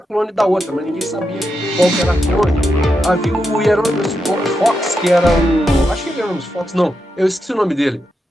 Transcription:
0.40 0.50 C#5 medium
0.40 kick loud
0.51 0.59 E4 medium
0.61 0.70 E4 medium
0.61 closed hi-hat medium
0.71 0.80 A4 medium
0.81 0.90 E4 medium
0.92 1.00 E4 medium
1.01 1.10 A#4 medium
1.01 closed hi-hat medium
1.12 1.20 E4 medium
1.21 1.31 C#5 medium
1.21 reverse cymbal medium
1.32 1.40 D4 medium
1.42 1.51 A4 medium
1.42 closed hi-hat medium
1.52 1.61 D4 medium
1.62 1.71 G4 medium
1.73 1.81 D4 medium
1.82 1.91 D4 medium
1.82 snare medium
1.82 closed hi-hat medium
1.93 2.01 D4 medium
1.93 snare medium
2.02 2.41 D2 medium
2.02 3.63 D3 medium
2.02 3.63 A3 medium
2.02 3.63 F4 medium
2.02 2.12 A4 medium
2.02 kick medium
2.02 riser medium
2.13 2.21 D4 medium
2.23 2.32 D4 medium
2.23 closed hi-hat medium
2.33 2.42 F4 medium
2.43 2.62 D2 medium
2.43 2.52 D4 medium
2.43 kick loud
2.54 2.62 D4 medium
2.63 3.02 D2 medium
2.63 2.73 G4 medium
2.63 closed hi-hat medium
2.74 2.82 D4 medium
2.83 2.95 D4 medium
2.83 2.93 A4 medium
2.83 2.95 A4 medium
2.83 2.95 D5 medium
2.83 kick loud
2.94 3.03 D4 medium
3.04 3.13 F4 medium
3.04 closed hi-hat medium
3.15 3.23 D4 medium
3.24 3.33 E4 medium
3.24 kick loud
3.35 3.43 D4 medium
3.35 low woodblock soft
3.44 3.54 D4 medium
3.44 closed hi-hat medium
3.55 3.63 D4 medium
3.55 low woodblock soft
3.65 5.25 G3 medium
3.65 5.25 D4 medium
3.65 3.74 A#4 loud
3.65 5.25 A#4 medium
3.65 kick loud
3.75 3.83 D4 medium
3.85 4.24 G1 loud
3.85 3.94 D4 medium
3.85 closed hi-hat medium
3.96 4.04 G4 medium
4.05 4.14 D4 medium
4.05 kick loud
4.16 4.24 D4 medium
4.25 4.64 G1 medium
4.25 4.35 A4 medium
4.25 closed hi-hat medium
4.36 4.44 D4 medium
4.46 4.57 G3 medium
4.46 4.57 D4 medium
4.46 4.57 G4 medium
4.46 4.55 A#4 medium
4.46 kick loud
4.56 4.65 D4 medium
4.66 5.05 A#1 loud
4.66 4.75 G4 medium
4.66 kick loud
4.66 closed hi-hat medium
4.77 4.85 D4 medium
4.86 4.96 F4 loud
4.86 kick loud
4.97 5.05 D4 medium
4.97 kick medium
4.97 low woodblock medium
5.07 5.25 G2 loud
5.07 5.16 D4 medium
5.07 kick loud
5.07 closed hi-hat medium
5.17 5.26 D4 medium
5.17 kick loud
5.27 5.39 D1 loud
5.27 5.39 D4 medium
5.27 5.39 F4 medium
5.27 5.39 A4 medium
5.27 5.39 D5 medium
5.27 kick loud
5.27 snare medium
5.67 5.86 D1 loud
5.67 5.83 D4 medium
5.67 5.83 F4 medium
5.67 5.83 A4 medium
5.67 5.83 D5 medium
5.67 kick loud
5.67 crash medium

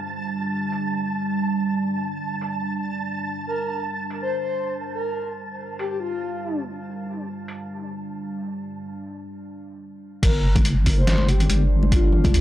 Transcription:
0.00 8.54 G3 medium
0.00 8.54 D4 medium
0.00 8.54 A5 medium
0.72 open hi-hat medium
2.41 open hi-hat medium
3.47 3.80 A#4 medium
4.10 open hi-hat medium
4.22 4.43 C5 medium
4.43 4.74 C5 medium
4.95 5.27 A#4 medium
5.79 5.86 G4 medium
5.79 open hi-hat medium
5.91 5.97 G4 medium
6.00 6.60 F4 medium
7.48 open hi-hat medium
10.23 11.48 G1 medium
10.23 12.40 G3 medium
10.23 12.40 D4 medium
10.23 10.56 A#4 medium
10.23 kick loud
10.23 closed hi-hat medium
10.23 crash loud
10.56 kick loud
10.56 closed hi-hat medium
10.56 high conga medium
10.65 closed hi-hat medium
10.86 kick medium
10.86 open hi-hat loud
10.98 11.27 C5 medium
11.07 snare loud
11.07 closed hi-hat medium
11.18 high conga medium
11.29 11.61 G4 loud
11.29 closed hi-hat medium
11.40 closed hi-hat medium
11.50 12.33 G1 loud
11.50 closed hi-hat medium
11.50 high conga medium
11.83 high conga medium
11.92 12.40 F4 loud
11.92 kick loud
11.92 closed hi-hat medium
12.13 low conga medium
12.24 kick loud
12.24 closed hi-hat medium
12.24 high conga loud
12.34 12.40 D2 loud
12.34 closed hi-hat medium

